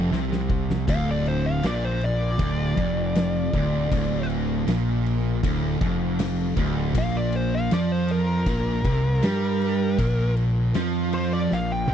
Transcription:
Already playing: distorted electric guitar F2
0.12 fingered electric bass C2, distorted electric guitar C3, snare
0.32 snare
0.50 kick
0.70 snare
0.87 fingered electric bass D1, distorted electric guitar D2, lead electric guitar F5, kick, crash
1.11 lead electric guitar D5
1.26 lead electric guitar C5, crash
1.46 lead electric guitar F5
1.63 fingered electric bass A#1, distorted electric guitar A#2, lead electric guitar D5, snare, crash
1.85 lead electric guitar C5
2.01 lead electric guitar D5, crash
2.38 fingered electric bass D1, distorted electric guitar D2, kick, crash
2.76 fingered electric bass F1, distorted electric guitar F2, kick, crash
3.15 snare, crash
3.53 fingered electric bass D1, distorted electric guitar D2, kick, crash
3.91 fingered electric bass D1, distorted electric guitar D2, kick, crash
4.30 crash
4.67 fingered electric bass A#1, distorted electric guitar A#2, snare, crash
5.06 crash
5.43 fingered electric bass D1, distorted electric guitar D2, kick, crash
5.81 fingered electric bass F1, distorted electric guitar F2, kick, crash
6.19 snare, crash
6.57 fingered electric bass D1, distorted electric guitar D2, kick, crash
6.95 fingered electric bass A#1, distorted electric guitar A#2, lead electric guitar F5, kick, crash
7.17 lead electric guitar D5
7.33 lead electric guitar C5, crash
7.55 lead electric guitar F5
7.71 fingered electric bass F2, distorted electric guitar F3, lead electric guitar D5, snare, crash
7.92 lead electric guitar C5
8.08 lead electric guitar A#4, crash
8.46 fingered electric bass A#1, distorted electric guitar A#2, kick, crash
8.85 fingered electric bass C2, distorted electric guitar C3, kick, crash
9.22 fingered electric bass G2, distorted electric guitar G3, snare, crash
9.61 crash
9.99 fingered electric bass A#1, distorted electric guitar A#2, kick, crash
10.37 crash
10.74 fingered electric bass F2, distorted electric guitar F3, snare, crash
11.13 lead electric guitar C5, crash
11.33 lead electric guitar D5
11.51 fingered electric bass A#1, distorted electric guitar A#2, lead electric guitar F5, snare
11.72 lead electric guitar G5
11.88 fingered electric bass C2, distorted electric guitar C3, high tom

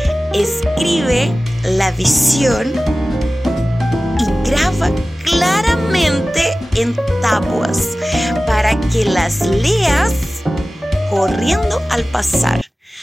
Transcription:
0.04 upright bass D#2, grand piano D#5, kick, ride
0.31 grand piano G4
0.39 grand piano A4 A#4, hi-hat pedal, ride
0.62 grand piano D#5, kick, ride
0.76 grand piano D3 F3 G3 A#3
1.10 upright bass A#1, kick, ride
1.46 hi-hat pedal, ride
1.69 ride
1.80 ride
2.04 grand piano C2 D#3 G3 A#3 D4
2.16 upright bass C2, kick, ride
2.41 grand piano C5
2.50 upright bass D#2, kick, hi-hat pedal, ride
2.74 grand piano D#5, snare, ride
2.86 upright bass D2, grand piano D#3 G3 A#3 D4, kick, ride
2.97 upright bass C2
3.09 upright bass A#1, snare
3.13 grand piano C5
3.21 upright bass C2, kick, ride
3.45 grand piano E3 G3 A#3 C#4 E5, snare, ride
3.56 upright bass A#1, hi-hat pedal
3.80 grand piano G5, snare, ride
3.91 upright bass G1, grand piano E3 G3 A#3 E4, kick, snare, ride
4.15 grand piano G#5, kick
4.26 upright bass F1, grand piano D#3 G3 G#3 C4, kick, ride
4.62 upright bass G#1, kick, hi-hat pedal, ride
4.85 grand piano D#3 G3 G#3 C4, kick, ride
4.97 upright bass D#2, kick, ride
5.32 upright bass D2, grand piano E3 F#3 A3 C4, kick, ride
5.67 upright bass E2, grand piano E3 F#3 A3 C4, kick, hi-hat pedal, ride
5.78 snare
5.90 snare
6.02 upright bass F#2, grand piano C5, kick, ride
6.25 grand piano D5, muted upright bass stroke
6.37 upright bass G2, grand piano E5, kick, ride
6.60 muted upright bass stroke, snare
6.72 upright bass A2, kick, hi-hat pedal, ride
6.98 grand piano C#5
7.07 upright bass F#2, grand piano B4, kick, ride
7.31 grand piano D#3 F3 A#3 B3 C#5
7.41 upright bass G2, grand piano D5, kick, ride
7.45 grand piano D#5
7.67 grand piano G4
7.78 upright bass F2, grand piano A#4, kick, ride
8.02 grand piano D#5
8.12 upright bass C#2, grand piano D#3 F3 A#3 B3 F5, kick, hi-hat pedal, ride
8.35 grand piano D#5, ride
8.47 upright bass C2, grand piano D5, kick, ride
8.70 grand piano D#3 G3 A#3 D4
8.82 upright bass A#1, kick, hi-hat pedal, ride
9.05 grand piano D#3 G3 A#3 C4, ride
9.17 upright bass G#1, kick, ride
9.41 grand piano F3 G#3 C4 F4
9.52 upright bass A#1, kick, ride
9.76 ride
9.87 upright bass C2, grand piano F3 G#3 C4 D4, kick, hi-hat pedal, ride
10.11 ride
10.22 upright bass D2, kick, ride
10.45 grand piano D#2 F3 G3 A#3 D4
10.57 upright bass D#2, kick, ride
10.82 grand piano D5
10.92 upright bass G2, grand piano D#5, kick, hi-hat pedal, ride
11.16 grand piano F#5, ride
11.27 upright bass F2, grand piano F3 G3 A#3 D4 G5, kick, ride
11.51 grand piano F5, kick
11.62 upright bass D#2, grand piano D#5, kick, ride
11.97 upright bass C#2, kick, ride
12.33 upright bass A#1, grand piano F3 G3 A#3 C#4, kick, hi-hat pedal, ride
12.56 ride

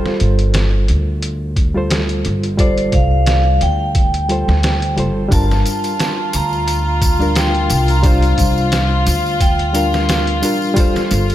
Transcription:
Already playing: reed electric piano G3 F4 A4 C5
0.06 snare
0.20 upright bass G1, closed hi-hat
0.39 closed hi-hat
0.54 snare, closed hi-hat
0.88 upright bass D2, closed hi-hat
1.23 closed hi-hat
1.56 kick, closed hi-hat
1.74 reed electric piano G3 F4 A4 C5
1.90 snare, closed hi-hat
2.09 closed hi-hat
2.25 upright bass G1, closed hi-hat
2.43 closed hi-hat
2.57 reed electric piano G3 F4 A4 D5, vibraphone C5, kick, closed hi-hat
2.78 closed hi-hat
2.92 upright bass C2, vibraphone F5, kick, closed hi-hat
3.26 vibraphone F5, snare, closed hi-hat
3.61 upright bass D2, vibraphone G5, closed hi-hat
3.95 kick, closed hi-hat
4.14 closed hi-hat
4.29 reed electric piano G3 F4 A4 C5, closed hi-hat
4.48 upright bass D2, snare
4.63 snare, closed hi-hat
4.82 closed hi-hat
4.96 upright bass G1, reed electric piano G3 F4 A4 C5, closed hi-hat
5.28 upright bass G1, reed electric piano G3 D4 F4, string section F4, kick, closed hi-hat, tambourine
5.34 reed electric piano A#4, vibraphone A5
5.51 snare, tambourine
5.66 closed hi-hat, tambourine
5.84 closed hi-hat, tambourine
6.00 snare, closed hi-hat, tambourine
6.33 upright bass D2, vibraphone A#5, closed hi-hat, tambourine
6.53 tambourine
6.68 closed hi-hat, tambourine
7.02 kick, closed hi-hat, tambourine
7.19 reed electric piano G3 D4 F4 A#4, tambourine
7.35 vibraphone G5, snare, closed hi-hat, tambourine
7.54 closed hi-hat
7.70 upright bass C2, closed hi-hat, tambourine
7.88 vibraphone A#5, closed hi-hat, tambourine
8.03 reed electric piano G3 D4 F4 C5, vibraphone F5, kick, closed hi-hat, tambourine
8.22 closed hi-hat, tambourine
8.38 upright bass C2, kick, closed hi-hat, tambourine
8.58 tambourine
8.72 snare, closed hi-hat, tambourine
9.07 upright bass D2, closed hi-hat, tambourine
9.26 tambourine
9.40 vibraphone G5, kick, closed hi-hat, tambourine
9.59 closed hi-hat
9.73 reed electric piano G3 D4 F4 A#4, vibraphone F5, closed hi-hat, tambourine
9.94 snare, tambourine
10.09 snare, closed hi-hat, tambourine
10.27 closed hi-hat
10.42 reed electric piano G3 D4 F4 A#4, closed hi-hat, tambourine
10.62 tambourine
10.74 reed electric piano G3 F4, kick, closed hi-hat, tambourine
10.78 reed electric piano A4 C5
10.96 snare, tambourine
11.11 upright bass G1, closed hi-hat, tambourine
11.30 closed hi-hat, tambourine

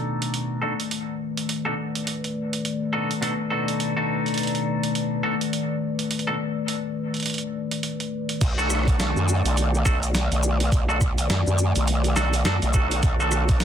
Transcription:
Already playing: clean electric guitar B2 D4 D#4 F#4 A4, analog synth pad D#3 A3 B4 D5
0.22 closed hi-hat
0.34 closed hi-hat
0.62 clean electric guitar B2 D4 D#4 F#4 A4
0.80 closed hi-hat
0.91 closed hi-hat
1.37 closed hi-hat
1.49 closed hi-hat
1.65 clean electric guitar B2 D4 D#4 F#4 A4
1.95 closed hi-hat
2.07 closed hi-hat
2.24 closed hi-hat
2.53 closed hi-hat
2.65 closed hi-hat
2.93 clean electric guitar B2 D4 D#4 F#4 A4
3.11 closed hi-hat
3.21 clean electric guitar B2 D4 D#4 F#4 A4, closed hi-hat
3.50 clean electric guitar B2 D4 D#4 F#4 A4
3.68 closed hi-hat
3.80 closed hi-hat
3.97 clean electric guitar B2 D4 D#4 F#4 A4
4.26 closed hi-hat
4.28 closed hi-hat
4.34 closed hi-hat
4.38 closed hi-hat
4.43 closed hi-hat
4.47 closed hi-hat
4.55 closed hi-hat
4.83 closed hi-hat
4.95 closed hi-hat
5.23 clean electric guitar B2 D4 D#4 F#4 A4
5.41 closed hi-hat
5.53 closed hi-hat
5.99 closed hi-hat
6.11 closed hi-hat
6.19 closed hi-hat
6.27 clean electric guitar B2 D4 D#4 F#4 A4
6.68 closed hi-hat
7.14 closed hi-hat
7.17 closed hi-hat
7.20 closed hi-hat
7.23 closed hi-hat
7.26 closed hi-hat
7.30 closed hi-hat
7.34 closed hi-hat
7.38 closed hi-hat
7.71 closed hi-hat
7.83 closed hi-hat
8.00 closed hi-hat
8.29 closed hi-hat
8.41 wobble bass B1, analog synth pad D#3 A3 D5, kick, closed hi-hat, crash, shaker
8.58 clean electric guitar D4 D#4 F#4 A4, shaker
8.70 cross-stick, shaker
8.75 cross-stick
8.79 cross-stick
8.83 kick, cross-stick
8.88 closed hi-hat, shaker
8.99 wobble bass B1, snare, closed hi-hat, shaker
9.16 wobble bass F#2, shaker
9.28 shaker
9.45 wobble bass B1, closed hi-hat, shaker
9.57 closed hi-hat, shaker
9.74 shaker
9.85 wobble bass B1, clean electric guitar D4 D#4 F#4 A4, kick, cross-stick, shaker
10.03 closed hi-hat, shaker
10.15 snare, closed hi-hat, shaker
10.31 wobble bass B1, closed hi-hat, shaker
10.43 shaker
10.60 closed hi-hat
10.72 wobble bass B1, kick, closed hi-hat, shaker
10.89 clean electric guitar D4 D#4 F#4 A4, shaker
11.01 kick, cross-stick, shaker
11.18 closed hi-hat, shaker
11.30 wobble bass F#2, snare, closed hi-hat, shaker
11.47 wobble bass F#2, shaker
11.58 shaker
11.76 wobble bass B1, closed hi-hat, shaker
11.88 closed hi-hat, shaker
12.04 closed hi-hat, shaker
12.16 wobble bass B1, clean electric guitar D4 D#4 F#4 A4, snare, shaker
12.33 closed hi-hat, shaker
12.45 wobble bass F#2, clean electric guitar D4 D#4 F#4 A4, snare, closed hi-hat, shaker
12.62 wobble bass B1, closed hi-hat, shaker
12.74 clean electric guitar D4 D#4 F#4 A4, kick, shaker
12.91 closed hi-hat, shaker
13.03 wobble bass B1, analog synth pad C#5, kick, closed hi-hat, shaker
13.20 clean electric guitar D4 D#4 F#4 A4, shaker
13.32 cross-stick, shaker
13.49 kick, closed hi-hat, shaker
13.60 wobble bass B1, snare, closed hi-hat, shaker

